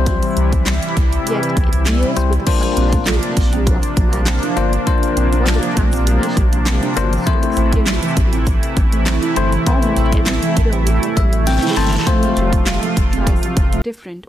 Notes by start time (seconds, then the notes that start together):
Already playing: C2 C3 E3 G3 C4 E4 C5
0.06 kick, closed hi-hat
0.23 closed hi-hat
0.37 C2, closed hi-hat
0.53 kick, closed hi-hat
0.66 snare, clap, closed hi-hat
0.83 closed hi-hat
0.97 C2, kick, closed hi-hat
1.13 closed hi-hat
1.27 closed hi-hat
1.43 closed hi-hat
1.57 C2, kick, closed hi-hat
1.73 C2, closed hi-hat
1.86 snare, clap, closed hi-hat
2.03 closed hi-hat
2.16 C2 G3 C4 E4 C5, closed hi-hat
2.33 closed hi-hat
2.47 C3 F3 A#3 D4 F4 C5, kick, closed hi-hat, crash
2.63 A#3, closed hi-hat
2.77 A#1 C4, closed hi-hat
2.93 D4, kick, closed hi-hat
3.06 F4, snare, clap, closed hi-hat
3.23 F3, closed hi-hat
3.37 A#1, kick, closed hi-hat
3.53 C4, closed hi-hat
3.67 kick, closed hi-hat
3.83 closed hi-hat
3.97 A#1, kick, closed hi-hat
4.13 A#3, closed hi-hat
4.26 C4, snare, clap, closed hi-hat
4.43 D4, closed hi-hat
4.57 G1 A#3 D4 F4 C5, closed hi-hat
4.73 F3, closed hi-hat
4.87 F3 A#3 D4 F4 C5, kick, closed hi-hat
5.03 A#3, closed hi-hat
5.17 A#1 C4, closed hi-hat
5.33 D4, closed hi-hat
5.46 F4, snare, clap, closed hi-hat
5.63 F3, closed hi-hat
5.77 A#1, kick, closed hi-hat
5.93 C4, closed hi-hat
6.07 closed hi-hat
6.23 closed hi-hat
6.37 A#1, kick, closed hi-hat
6.53 A#3, closed hi-hat
6.66 C4, snare, clap, closed hi-hat
6.83 D4, closed hi-hat
6.97 G1 A#3 D4 F4 C5, closed hi-hat
7.13 F3, closed hi-hat
7.26 E3 A3 C4 E4 C5, kick, closed hi-hat
7.43 A3, closed hi-hat
7.57 A1 C4, closed hi-hat
7.73 E4, kick, closed hi-hat
7.86 E5, snare, clap, closed hi-hat
8.03 E3, closed hi-hat
8.17 A1, kick, closed hi-hat
8.33 C4, closed hi-hat
8.47 kick, closed hi-hat
8.63 closed hi-hat
8.77 A1, kick, closed hi-hat
8.92 A3, closed hi-hat
9.06 C4, snare, clap, closed hi-hat
9.23 E4, closed hi-hat
9.36 G1 A3 C4 E4 C5, closed hi-hat
9.52 E3, closed hi-hat
9.66 E3 A3 C4 E4 C5, kick, closed hi-hat
9.83 A3, closed hi-hat
9.97 A1 C4, closed hi-hat
10.12 E4, kick, closed hi-hat
10.26 E5, snare, clap, closed hi-hat
10.43 E3, closed hi-hat
10.57 A1, kick, closed hi-hat
10.73 C4, closed hi-hat
10.87 closed hi-hat
11.03 closed hi-hat
11.17 A1 E5, kick, closed hi-hat
11.33 A3, closed hi-hat
11.47 C4 G5, snare, closed hi-hat
11.57 snare
11.63 E4, closed hi-hat
11.67 snare
11.76 G1 A3 C4 E4 C5 A5, snare, open hi-hat
11.87 snare
11.93 E3, snare, closed hi-hat
12.07 C3 F3 A3 C4 F4 C5, kick, closed hi-hat
12.23 A3, closed hi-hat
12.37 F1 C4, closed hi-hat
12.53 F4, kick, closed hi-hat
12.66 F5, snare, clap, closed hi-hat
12.83 F3, closed hi-hat
12.97 F1, kick, closed hi-hat
13.13 C4, closed hi-hat
13.27 kick, closed hi-hat
13.43 closed hi-hat
13.57 F1, kick, closed hi-hat
13.73 A3, closed hi-hat